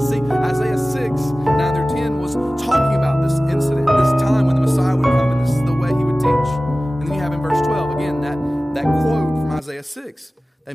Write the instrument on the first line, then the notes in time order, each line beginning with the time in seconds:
grand piano
Already playing: B1 D3 C#4 G#4 G#5
0.30 F#4 F#5
0.71 C#4
1.11 D3
1.47 D2 A4 A5
1.90 D3
2.34 B3 F4
2.72 C#2 E5 E6
3.13 E3
3.52 C#4 G#4
3.87 C2 D#5 D#6
4.29 C3
4.67 D#4 A4
5.04 B1 C#5 C#6
5.48 D3
5.90 D4 F#4
6.24 D2 B4 B5
6.68 D3
7.10 D4
7.50 F4 A4 A5
7.96 D4
8.41 D3
8.83 D#2 D#3 B3 C#4 D#4 G4 G5